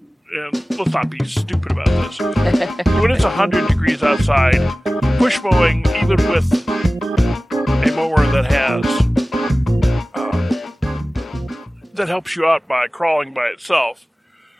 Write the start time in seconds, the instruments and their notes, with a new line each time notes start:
0.53 snare
0.70 snare
0.86 high tom
1.03 high tom
1.20 mid tom
1.37 mid tom
1.53 floor tom
1.70 floor tom
1.86 fingered electric bass F1, tonewheel organ F3, overdriven electric guitar C4 D#4 G#4 C5, kick, crash
2.02 muted overdriven electric guitar stroke, closed hi-hat, muted conga
2.19 tonewheel organ G#3 D#4 G4, muted overdriven electric guitar stroke, closed hi-hat
2.36 fingered electric bass G#1, overdriven electric guitar C4 D#4 G#4 C5, tonewheel organ D#4 G4, closed hi-hat, high conga
2.53 overdriven electric guitar C4 D#4 G#4 D5, snare, muted conga
2.70 muted overdriven electric guitar stroke, snare, closed hi-hat, muted conga
2.86 fingered electric bass F1, tonewheel organ G#3 D#4 G4, overdriven electric guitar C4 D#4 G#4 C5, kick, open hi-hat, high conga, low conga
3.02 muted overdriven electric guitar stroke, closed hi-hat, low conga
3.19 overdriven electric guitar C4 D#4 G#4 C5, tonewheel organ D#4 G4, kick, closed hi-hat
3.36 tonewheel organ F3, muted overdriven electric guitar stroke, closed hi-hat
3.53 tonewheel organ G#3 D#4 G4, overdriven electric guitar C4 D#4 G#4 C5, muted fingered electric bass stroke, closed hi-hat, high conga
3.69 fingered electric bass F1, muted overdriven electric guitar stroke, kick, closed hi-hat
3.86 muted overdriven electric guitar stroke, snare
4.02 tonewheel organ G#3 D#4 G4, overdriven electric guitar C4 D#4 G#4 C5, closed hi-hat, muted conga, high conga
4.19 fingered electric bass G#1, muted overdriven electric guitar stroke, closed hi-hat, high conga, low conga
4.36 fingered electric bass E1, tonewheel organ F3, muted overdriven electric guitar stroke, closed hi-hat
4.52 fingered electric bass F1, tonewheel organ F3, overdriven electric guitar C4 D#4 G#4 C5, kick, closed hi-hat, muted conga
4.69 muted overdriven electric guitar stroke, closed hi-hat
4.86 tonewheel organ G#3 D#4 G4, muted overdriven electric guitar stroke, closed hi-hat
5.02 fingered electric bass C2, overdriven electric guitar C4 D#4 G#4 C5, tonewheel organ D#4 G4, closed hi-hat, high conga
5.18 overdriven electric guitar C4 D#4 G#4 D5, snare, muted conga
5.36 muted overdriven electric guitar stroke, snare, closed hi-hat, muted conga
5.51 fingered electric bass A#1, tonewheel organ G#3 D#4 G4, overdriven electric guitar C4 D#4 G#4 C5, kick, open hi-hat, high conga, low conga
5.69 muted overdriven electric guitar stroke, closed hi-hat, low conga
5.84 overdriven electric guitar C4 D#4 G#4 C5, tonewheel organ D#4 G4, kick, closed hi-hat
6.02 fingered electric bass G#1, tonewheel organ F3, muted overdriven electric guitar stroke, closed hi-hat, muted conga
6.18 tonewheel organ G#3 D#4 G4, overdriven electric guitar C4 D#4 G#4 C5, kick, closed hi-hat, high conga
6.35 fingered electric bass F1, muted overdriven electric guitar stroke, closed hi-hat
6.51 muted overdriven electric guitar stroke, snare, muted conga
6.68 tonewheel organ G#3 D#4 G4, overdriven electric guitar C4 D#4 G#4 C5, closed hi-hat, high conga
6.84 tonewheel organ F3, muted overdriven electric guitar stroke, kick, closed hi-hat, high conga, low conga
7.01 tonewheel organ G#3 D#4 G4, muted overdriven electric guitar stroke, closed hi-hat
7.17 fingered electric bass A#1, tonewheel organ A#2 F3, overdriven electric guitar A#3 D4 G#4 C5, kick, closed hi-hat, muted conga
7.34 muted overdriven electric guitar stroke, closed hi-hat
7.51 tonewheel organ C4 D4 G#4, muted overdriven electric guitar stroke, closed hi-hat
7.67 fingered electric bass C2, overdriven electric guitar A#3 D4 G#4 C5, tonewheel organ D4 G#4, closed hi-hat, high conga
7.83 overdriven electric guitar A#3 D4 G#4 D5, snare, muted conga
8.01 muted overdriven electric guitar stroke, snare, closed hi-hat
8.17 fingered electric bass A#1, overdriven electric guitar A#3 D4 G#4 C5, tonewheel organ C4 D4 G#4, kick, open hi-hat, high conga, low conga
8.33 muted overdriven electric guitar stroke, closed hi-hat, low conga
8.49 overdriven electric guitar A#3 D4 G#4 C5, tonewheel organ D4 G#4, kick, closed hi-hat, muted conga
8.67 tonewheel organ A#2 F3, muted overdriven electric guitar stroke, closed hi-hat, muted conga
8.83 overdriven electric guitar A#3 D4 G#4 C5, tonewheel organ C4 D4 G#4, muted fingered electric bass stroke, closed hi-hat, high conga
8.99 fingered electric bass A#1, muted overdriven electric guitar stroke, kick, closed hi-hat
9.16 muted overdriven electric guitar stroke, snare, muted conga
9.32 overdriven electric guitar A#3 D4 G#4 C5, tonewheel organ C4 D4 G#4, closed hi-hat, muted conga, high conga
9.49 fingered electric bass C2, muted overdriven electric guitar stroke, closed hi-hat, high conga, low conga
9.66 fingered electric bass A1, tonewheel organ A#2 F3, muted overdriven electric guitar stroke, closed hi-hat
9.82 fingered electric bass A#1, tonewheel organ A#2 F3, overdriven electric guitar A#3 D4 G#4 C5, kick, closed hi-hat
9.99 muted overdriven electric guitar stroke, closed hi-hat
10.15 tonewheel organ C4 D4 G#4, muted overdriven electric guitar stroke, closed hi-hat
10.32 fingered electric bass F2, overdriven electric guitar A#3 D4 G#4 C5, tonewheel organ D4 G#4, closed hi-hat, high conga
10.49 overdriven electric guitar A#3 D4 G#4 D5, snare, muted conga
10.66 muted overdriven electric guitar stroke, snare, closed hi-hat
10.82 fingered electric bass D2, overdriven electric guitar A#3 D4 G#4 C5, tonewheel organ C4 D4 G#4, kick, open hi-hat, high conga, low conga
10.99 muted overdriven electric guitar stroke, closed hi-hat, low conga
11.15 overdriven electric guitar A#3 D4 G#4 C5, tonewheel organ D4 G#4, kick, snare, muted conga
11.32 fingered electric bass C2, tonewheel organ A#2 F3, muted overdriven electric guitar stroke, snare, muted conga
11.48 overdriven electric guitar A#3 D4 G#4 C5, tonewheel organ C4 D4 G#4, snare, high conga
11.65 fingered electric bass A#1, muted overdriven electric guitar stroke
11.81 tonewheel organ A#2 F3, muted overdriven electric guitar stroke, snare
11.98 fingered electric bass A#1, overdriven electric guitar A#3 D4 G#4 C5, muted conga, high conga
12.15 fingered electric bass C2, tonewheel organ C4 D4 G#4, muted overdriven electric guitar stroke, snare, high conga, low conga
12.32 fingered electric bass A1, tonewheel organ D4 G#4, muted overdriven electric guitar stroke, snare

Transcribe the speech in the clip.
and let's not be stupid about this. when it's hundred degrees outside, push mowing even with a mower that has um, that helps you out by crawling by itself